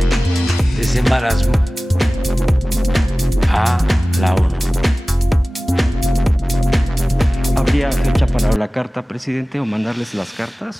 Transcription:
Already playing: F1 G#3 C4 F4 A#4, reverse cymbal
0.01 closed hi-hat
0.12 snare, clap
0.25 F2, closed hi-hat
0.36 open hi-hat
0.49 F2, clap, closed hi-hat
0.59 F1 C5, kick, crash, shaker
0.72 closed hi-hat
0.83 open hi-hat, shaker
0.96 closed hi-hat, shaker
1.06 kick, snare, shaker
1.19 closed hi-hat
1.30 F1, open hi-hat, shaker
1.43 closed hi-hat, shaker
1.54 F1, kick, shaker
1.67 closed hi-hat
1.77 open hi-hat, shaker
1.90 F2, closed hi-hat, shaker
2.01 kick, snare, shaker
2.14 F1, closed hi-hat
2.25 F1, open hi-hat, shaker
2.37 closed hi-hat, shaker
2.48 kick, shaker
2.61 F1, closed hi-hat
2.72 open hi-hat, shaker
2.84 closed hi-hat, shaker
2.95 F1, kick, snare, shaker
3.08 closed hi-hat
3.19 open hi-hat, shaker
3.32 F1, closed hi-hat, shaker
3.42 kick, snare, shaker
3.56 F2, closed hi-hat
3.66 open hi-hat, shaker
3.79 G#1, closed hi-hat, shaker
3.90 F2, kick, snare, shaker
4.03 closed hi-hat
4.13 open hi-hat, shaker
4.26 closed hi-hat, shaker
4.37 F1 F5, kick, shaker
4.50 closed hi-hat
4.61 open hi-hat, shaker
4.74 closed hi-hat, shaker
4.84 kick, snare, shaker
4.97 closed hi-hat
5.08 F1, open hi-hat, shaker
5.21 closed hi-hat, shaker
5.32 kick, shaker
5.45 closed hi-hat
5.55 open hi-hat, shaker
5.68 F2, closed hi-hat, shaker
5.79 kick, snare, shaker
5.92 F1, closed hi-hat
6.03 F1, open hi-hat, shaker
6.15 closed hi-hat, shaker
6.26 kick, shaker
6.39 F1, closed hi-hat
6.49 open hi-hat, shaker
6.63 closed hi-hat, shaker
6.73 F1, kick, snare, shaker
6.86 closed hi-hat
6.97 open hi-hat, shaker
7.09 F1, closed hi-hat, shaker
7.21 kick, snare, shaker
7.34 closed hi-hat
7.44 open hi-hat, shaker
7.57 F#1, closed hi-hat, shaker
7.68 kick, snare, shaker
7.81 closed hi-hat
7.92 F1, open hi-hat, shaker
8.04 closed hi-hat, shaker
8.15 F1 C5, kick, shaker
8.28 closed hi-hat
8.39 open hi-hat, shaker
8.52 closed hi-hat, shaker

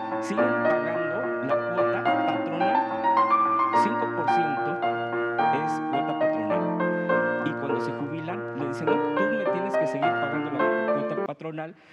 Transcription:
Already playing: A2 C4 D#4 A5
0.12 A2
0.37 A#2 A#3 D4 D5
0.65 A#2 D#5
0.94 A#2
1.23 A#2
1.50 A#2 D5
1.78 A#2 D5
2.05 A2 C4 D#4 F5
2.34 A2
2.60 A2 G5
2.75 A5
2.91 A2
3.04 A#5
3.17 A2 C6
3.30 D6
3.45 A2
3.59 C6
3.73 A#2 A#3 D4 A#5
4.01 A#2
4.28 A#2 G5
4.57 A#2
4.82 A#2 F5
5.13 A#2
5.38 D#3 A#3 D#4 G5
5.67 D#3
5.93 D#3 F5
6.21 D#3 D#5
6.50 F3 A3 D#4 D5
6.80 F3 C5
7.09 A#2 A#3 D4 C5
7.40 A#2
7.69 A#2 A#4
8.00 A#2
8.30 A#2
8.60 A#2
8.87 D3 D4 A#4
9.16 C5
9.45 C3 D5
9.74 D#5
10.02 A#2 F5
10.33 D3
10.59 A3 F4 C5
10.88 D5
11.17 G3

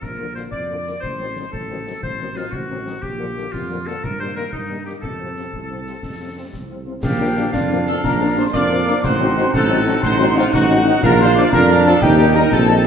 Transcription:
0.02 A#1 A#4, concert bass drum
0.19 D3 F3 A#3 F4
0.35 D3 F3 A#3 F4 C5, snare
0.52 F2 D5, concert bass drum
0.69 D3 F3 A#3 F4
0.86 D3 F3 A#3 F4, snare
1.01 A1 C5, concert bass drum
1.19 D#3 F#3 C4 D#4
1.35 D#3 F#3 C4 D#4, snare
1.52 A1 A4, concert bass drum
1.69 D#3 F#3 C4 D#4
1.86 D#3 F#3 C4 D#4, snare
2.03 A1 C5, concert bass drum
2.20 D#3 F#3 C4 D#4
2.36 D#3 F#3 C4 D#4 F4, snare
2.52 A1 F#4, concert bass drum
2.69 D#3 F#3 C4 D#4
2.86 D#3 F#3 C4 D#4, snare
3.02 A#1 G4, concert bass drum
3.18 D3 F3 A#3 F4
3.36 D3 F3 A#3 F4, snare
3.52 F2 F4, concert bass drum
3.69 D3 F3 A#3 F4
3.86 D3 F3 A#3 F4 A4, snare
4.04 G2 A#4, concert bass drum
4.20 D#3 G3 A#3 D#4 C5
4.36 D#3 G3 A#3 D#4 A#4, snare
4.52 G2 D#4, concert bass drum
4.70 D#3 G3 A#3 D#4
4.86 D#3 G3 A#3 D#4 G4, snare
5.01 F2 A4, concert bass drum
5.20 C3 C4 F4
5.36 C3 C4 F4, snare
5.53 C2, concert bass drum
5.70 C3 C4 F4
5.86 C3 C4 F4, snare
6.03 F2, concert bass drum, snare
6.20 C3 C4 F4
6.37 C3 C4 F4
6.53 C2, concert bass drum, snare
6.69 C3 C4 F4
6.86 C3 C4 F4
7.02 A#1 A#3 D4 G4 F5 G5, concert bass drum, snare, crash
7.20 F3 A#3 D4
7.37 F3 A#3 D4, snare
7.53 F2 D4 F4 F5, concert bass drum, snare
7.71 F3 A#3 D4
7.87 F3 A#3 D4 A4 A5, snare
8.04 A#1 D4 A#4 F5 A#5, concert bass drum, snare
8.20 F3 A#3 D4
8.37 F3 A#3 D4 C5 C6
8.52 F2 A#3 D4 D5 F5 D6, concert bass drum, snare
8.70 F3 A#3 D4
8.87 F3 A#3 D4, snare
9.03 A1 C4 D#4 C5 F#5 C6, concert bass drum, snare, crash
9.19 F#3 C4 D#4
9.37 F#3 C4 D#4, snare
9.53 A1 D#4 A4 F#5 A5, concert bass drum, snare
9.70 F#3 C4 D#4
9.86 F#3 C4 D#4, snare
10.02 A1 D#4 C5 F#5 C6, concert bass drum, snare
10.19 F#3 C4 D#4
10.36 F#3 C4 D#4 F4 F5
10.53 A1 D#4 F#4 F#5, concert bass drum, snare
10.69 F#3 C4 D#4
10.85 F#3 C4 D#4, snare
11.03 A#1 D4 F4 A#4 F5 A#5, concert bass drum, snare, crash
11.20 F3 D4 F4 C5 C6
11.36 F3 D4 F4 D5 D6, snare
11.51 F2 D4 A#4 F5 A#5, concert bass drum, snare
11.69 F3 D4 F4
11.84 F3 D4 F4 A4 A5, snare
12.01 D#2 D#4 G4 G5, concert bass drum, snare
12.17 G3 A#3 D#4
12.35 G3 A#3 D#4 A#4 A#5
12.52 A#1 C4 A4 A5, concert bass drum, snare
12.67 G3 A#3 D#4 A5

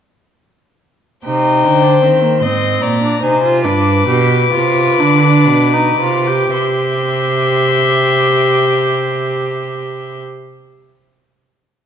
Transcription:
1.25 C3 D#4 C5 G5
1.64 D3
1.83 D4
2.02 D#3 C4
2.22 A#3
2.41 G#2 C4 D#5 C6
2.81 A#2 D5 A#5
3.03 D4
3.22 C3 D#4 C5 G#5
3.44 F4
3.64 G2 D4 B4 D6
4.08 B2 G4
4.53 C3 F4
4.99 D3 D4
5.48 B2
5.74 D#4
5.99 C3 F4
6.27 G4
6.53 C3 G4 E5 C6

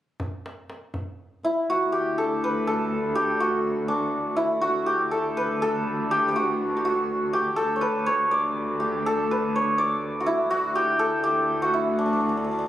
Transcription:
0.20 tombak dum
0.46 tombak tek
0.70 tombak tek
0.94 tombak dum
1.43 E4, tombak ka
1.70 D2 F#4
1.92 G4
2.18 A4
2.44 B4
2.67 A4
3.15 G4
3.40 F#4
3.88 D4
4.36 E4
4.61 D2 F#4
4.86 G4
5.11 A4
5.37 B4
5.62 A4
6.11 G4
6.28 G4
6.36 F#4
6.77 G4
6.85 F#4
7.33 G4
7.56 D2 A4
7.76 C#5
7.81 B4
8.06 C#5
8.31 D5
8.80 G4
9.06 A4
9.31 B4
9.56 C#5
9.78 D5
10.20 F#4
10.26 E4
10.50 D2 F#4
10.75 G4
10.99 A4
11.24 G4
11.62 F#4
11.74 E4
11.99 D4
12.06 D4
12.13 D4
12.20 D4
12.29 D4
12.37 D4
12.44 D4
12.51 D4
12.59 D4

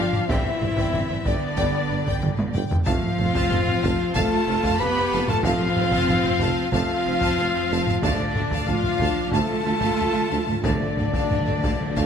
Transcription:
Already playing: F3 D4 F4 D5 F5 G5
0.12 G1 D5 G5, taiko low-mid
0.27 G1 D3 E3 G3 C4 E4 D5 E5 G5, taiko
0.45 taiko low-mid
0.61 G1 B4 D5, taiko low-mid
0.76 G1 D5 G5, taiko
0.93 G1 D5 G5, taiko low-mid
1.09 G1 B4 D5, taiko low-mid
1.25 G1 D3 B3 D4 D5 G5, taiko
1.57 G1 D3 G3 D5 G5, taiko
1.89 G1 B4 D5
2.05 G1 D5 G5, taiko
2.21 G1 D5 G5, taiko mid
2.37 G1 B4 D5, taiko high
2.53 G1 D5 G5, taiko low-mid
2.68 G1 D5 G5, taiko low
2.84 F1 F3 A3 C4 F4 F5 A5, taiko
3.03 taiko low-mid
3.18 F1 C5 F5, taiko low-mid
3.34 F1 F5 A5, taiko
3.51 F1 F5 A5, taiko low-mid
3.66 F1 C5 F5, taiko low-mid
3.83 F1 F5 A5, taiko
4.14 F1 F3 A3 F4 A4 F5 A5, taiko
4.47 F1 C5 F5
4.62 F1 F5 A5, taiko
4.78 F1 B3 G4 B4 F5 A5 B5
4.96 F1 C5 F5
5.12 F1 F5 A5
5.27 F1 A3 F4 A4 F5 A5, taiko low-mid
5.43 F1 F3 A3 C4 F4 F5 A5, taiko
5.60 taiko low-mid
5.76 F1 C5 F5, taiko low-mid
5.91 F1 F5 A5, taiko
6.08 F1 F5 A5, taiko low-mid
6.24 F1 C5 F5, taiko low-mid
6.40 F1 F5 A5, taiko
6.71 F1 F3 A3 C4 F4 F5 A5, taiko
7.06 F1 C5 F5
7.21 F1 F5 A5, taiko
7.38 F1 F5 A5
7.54 F1 C5 F5
7.70 F1 F5 A5
7.87 F1 F5 A5, taiko low-mid
8.02 D2 D3 F3 A3 D4 D5 F5 A5, taiko
8.18 D3, taiko low-mid
8.25 D3
8.35 D2 E5 F5, taiko low-mid
8.47 D3, taiko
8.51 D2 F5 A5
8.62 D3
8.66 D2 D3 F3 D4 F4 F5 A5, taiko low-mid
8.77 D3
8.83 D2 D3 E5 F5, taiko low-mid
8.91 D3
8.99 D2 D3 F5 A5, taiko
9.14 D3
9.22 D3
9.30 D2 D3 F3 A3 F4 F5 A5, taiko
9.34 D3 A4 A5
9.45 D3
9.53 D3
9.61 D3
9.66 D2 D3 E5 F5
9.76 D3
9.81 D2 D3 F5 A5, taiko
9.92 D3
9.97 D2 D3 F5 A5
10.06 D3
10.12 D2 D3 E5 F5
10.22 D3
10.30 D2 D3 F5 A5
10.36 D3
10.43 D3 F5 A5, taiko low-mid
10.48 D2 D3
10.59 D3 A3 D5 F5 A5
10.64 D2 D3 F3 A3 D4 D5, taiko, cymbal swell
10.75 D3
10.80 D3, taiko low-mid
10.90 D3
10.97 D2 D3 E5 F5, taiko low-mid
11.06 D3
11.13 D2 D3 F5 A5, taiko
11.20 D3
11.30 D2 D3 F5 A5, taiko low-mid
11.35 D3
11.42 D3 E5 F5
11.48 D2 D3, taiko low-mid
11.58 D3 A5
11.62 D2 D3 F5, taiko
11.73 D3
11.81 D3
11.89 D3
11.96 D2 D3 F3 A3 F5 A5, taiko

